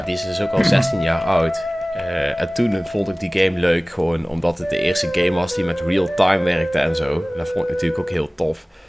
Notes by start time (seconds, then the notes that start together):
0.03 E5
4.61 D5
5.04 C5
5.49 B4
5.72 C5
5.94 C5 D5
6.08 D5
6.37 C5
6.84 B4
7.08 A4
7.22 C5
7.29 B4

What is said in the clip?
die is dus ook al 16 jaar oud. Uh, en toen vond ik die game leuk, gewoon omdat het de eerste game was die met real-time werkte en zo. En dat vond ik natuurlijk ook heel tof.